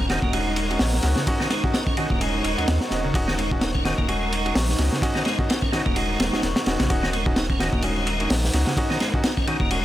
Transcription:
Already playing: sub bass D#1, ambient pad D#4 A#4 F#5 C#6
0.10 tonewheel organ D#3, grand piano C#4 D#4 F#4, snare, ride
0.22 sub bass D#1, tonewheel organ A#3, kick
0.33 tonewheel organ G#3, grand piano C#4 D#4 F#4, ride
0.56 ride
0.70 grand piano C#4 D#4 F#4, ride
0.79 sub bass A#1, snare, open hi-hat
0.94 snare
1.03 sub bass C#2, grand piano C#4 D#4 F#4, snare, ride
1.16 tonewheel organ C#3, snare
1.27 grand piano C#4 D#4 F#4, kick, ride
1.40 tonewheel organ D#3, snare
1.50 tonewheel organ G#3, snare, ride
1.64 grand piano C#4 D#4 F#4, kick
1.74 tonewheel organ D#4, snare, ride
1.87 tonewheel organ C#4, kick
1.97 tonewheel organ D#3, grand piano C#4 D#4 F#4, ride
2.10 sub bass D#1, tonewheel organ A#3, kick
2.21 tonewheel organ G#3, grand piano C#4 D#4 F#4, ride
2.44 sub bass D#1, ride
2.58 sub bass D#2, grand piano C#4 D#4 F#4, ride
2.68 sub bass D#2, snare, ride
2.81 snare
2.90 sub bass D#1, grand piano C#4 D#4 F#4, snare, ride
3.04 tonewheel organ C#3
3.14 sub bass D#1, grand piano C#4 D#4 F#4, kick, ride
3.28 tonewheel organ D#3, snare
3.38 tonewheel organ G#3, ride
3.51 grand piano C#4 D#4 F#4, kick
3.61 tonewheel organ D#4, snare, ride
3.74 tonewheel organ C#4, kick
3.85 tonewheel organ D#3, grand piano C#4 D#4 F#4, snare, ride
3.98 sub bass D#1, tonewheel organ A#3, kick
4.08 tonewheel organ G#3, grand piano C#4 D#4 F#4, ride
4.32 ride
4.45 grand piano C#4 D#4 F#4, ride
4.55 sub bass A#1, snare, open hi-hat
4.69 snare
4.78 sub bass C#2, grand piano C#4 D#4 F#4, snare, ride
4.92 tonewheel organ C#3, snare
5.02 grand piano C#4 D#4 F#4, kick, ride
5.15 tonewheel organ D#3, snare
5.25 tonewheel organ G#3, snare, ride
5.39 grand piano C#4 D#4 F#4, kick
5.49 tonewheel organ D#4, snare, ride
5.62 tonewheel organ C#4, kick
5.72 tonewheel organ D#3, grand piano C#4 D#4 F#4, snare, ride
5.86 sub bass D#1, tonewheel organ A#3, kick
5.96 tonewheel organ G#3, grand piano C#4 D#4 F#4, ride
6.20 sub bass D#1, snare, ride
6.33 sub bass D#1, grand piano C#4 D#4 F#4, snare
6.43 sub bass D#1, snare, ride
6.56 snare, ride
6.66 sub bass D#1, grand piano C#4 D#4 F#4, snare, ride
6.79 sub bass A#1, tonewheel organ C#3, snare, ride
6.90 sub bass D#1, grand piano C#4 D#4 F#4, ambient pad A#5, kick, ride
7.03 tonewheel organ D#3, snare
7.13 tonewheel organ G#3, ride
7.26 grand piano C#4 D#4 F#4, kick
7.36 tonewheel organ D#4, snare, ride
7.50 tonewheel organ C#4, kick
7.60 tonewheel organ D#3, grand piano C#4 D#4 F#4, snare, ride
7.73 sub bass D#1, tonewheel organ A#3, kick
7.82 tonewheel organ G#3, grand piano C#4 D#4 F#4, ride
8.07 ride
8.20 grand piano C#4 D#4 F#4, ride
8.30 sub bass A#1, snare, open hi-hat
8.44 snare
8.53 sub bass C#2, grand piano C#4 D#4 F#4, snare, ride
8.67 tonewheel organ C#3, snare
8.77 grand piano C#4 D#4 F#4, kick, ride
8.90 tonewheel organ D#3, snare
9.00 tonewheel organ G#3, snare, ride
9.14 grand piano C#4 D#4 F#4, kick
9.24 tonewheel organ D#4, snare, ride
9.37 tonewheel organ C#4, kick
9.47 tonewheel organ D#3, grand piano C#4 D#4 F#4, ride
9.60 sub bass D#1, tonewheel organ A#3, kick
9.71 tonewheel organ G#3, grand piano C#4 D#4 F#4, ride

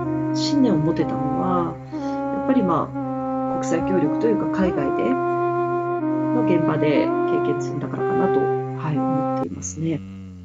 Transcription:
Already playing: cello section C3
0.04 duduk D#4
1.02 duduk C4
1.92 duduk D#4
2.00 duduk C#4
2.94 duduk C#4
3.01 cello section C3, duduk C4
3.80 duduk C#4
4.04 duduk D#4
4.69 duduk G4
4.78 duduk F4
6.00 duduk D#4
6.96 duduk F4
7.94 duduk G4
8.92 duduk C4

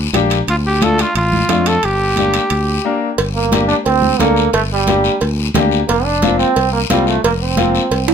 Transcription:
0.13 fingered electric bass A#1, upright piano A#3 D4 G4, high conga, high timbale, short guiro
0.30 high timbale, short guiro
0.47 fingered electric bass D2, trumpet F4, high timbale, long guiro
0.66 trumpet G4
0.81 upright piano A3 D4 F4, trumpet A4, high conga, high timbale, short guiro
0.98 trumpet F4, high timbale, short guiro
1.15 fingered electric bass A1, trumpet F4, high timbale, long guiro
1.32 high conga
1.49 fingered electric bass F2, upright piano A3 D4 F4, high conga, high timbale, low timbale, short guiro
1.66 trumpet A4, high timbale, short guiro
1.83 fingered electric bass G1, trumpet G4, high timbale, long guiro
2.16 upright piano A#3 D4 G4, high conga, high timbale, short guiro
2.34 high timbale, short guiro
2.50 fingered electric bass D2, high timbale, long guiro
2.85 upright piano A#3 D4 A#4
3.18 fingered electric bass G1, cowbell, long guiro
3.35 trombone A#3
3.52 upright piano A#3 D4 G4, cowbell, high conga, short guiro
3.68 trombone D4, short guiro
3.85 fingered electric bass D2, trombone C4, cowbell, long guiro
4.02 high conga
4.19 fingered electric bass D2, upright piano A#3 D4 A4, trombone A#3, cowbell, high conga, low timbale, short guiro
4.36 short guiro
4.53 fingered electric bass G1, trombone A3, cowbell, long guiro
4.72 trombone G3
4.87 upright piano A#3 D4 G4, cowbell, high conga, short guiro
5.04 short guiro
5.21 fingered electric bass D2, cowbell, long guiro
5.54 fingered electric bass D2, upright piano A#3 D4 G4, cowbell, high conga, low conga, low timbale, short guiro
5.71 short guiro
5.88 fingered electric bass F1, trombone A#3, cowbell, long guiro
6.05 trombone D4
6.22 upright piano A#3 C4 F4, cowbell, high conga, short guiro
6.39 trombone C4, short guiro
6.56 fingered electric bass C2, cowbell, long guiro
6.73 trombone A#3
6.90 fingered electric bass C2, trombone G3, upright piano A#3 C4 F4, cowbell, high conga, short guiro
7.07 trombone A3, short guiro
7.24 fingered electric bass F1, trombone A#3, cowbell, long guiro
7.41 trombone C4
7.57 upright piano A#3 C4 F4, cowbell, high conga, short guiro
7.75 short guiro
7.91 fingered electric bass C2, cowbell, long guiro
8.08 high timbale

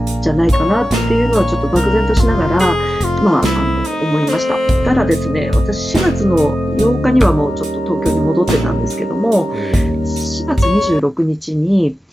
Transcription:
Already playing: fingered electric bass A#1, tonewheel organ D4 F4 G#4 A#4
0.07 closed hi-hat
0.49 tenor saxophone C#5, kick, closed hi-hat
0.91 fingered electric bass A#1, tenor saxophone A#4, snare, closed hi-hat
1.33 tenor saxophone C#5, closed hi-hat
1.75 fingered electric bass C2, tenor saxophone A#4, closed hi-hat
2.17 fingered electric bass F1, tonewheel organ F3 A3 C4 D#5, tenor saxophone F4, kick, closed hi-hat
2.59 tenor saxophone G#4, closed hi-hat
3.00 fingered electric bass F1, tenor saxophone F4, closed hi-hat
3.43 fingered electric bass C2, tenor saxophone E4, snare, closed hi-hat
3.85 tenor saxophone D#4, closed hi-hat
4.27 tenor saxophone C4, snare, closed hi-hat
4.69 fingered electric bass F1, kick, closed hi-hat
5.11 closed hi-hat
5.53 kick, closed hi-hat
5.94 fingered electric bass F1, snare, closed hi-hat
6.37 closed hi-hat
6.79 fingered electric bass D2, closed hi-hat
7.20 fingered electric bass D#2, tonewheel organ G3 C#4 D#4 A#4, kick, closed hi-hat
7.63 closed hi-hat
8.06 fingered electric bass D#2, closed hi-hat
8.48 fingered electric bass A#1, snare, closed hi-hat
8.90 closed hi-hat
9.32 closed hi-hat
9.73 fingered electric bass D#2, kick, closed hi-hat
10.16 closed hi-hat
10.58 kick, closed hi-hat
10.63 tenor saxophone C#5

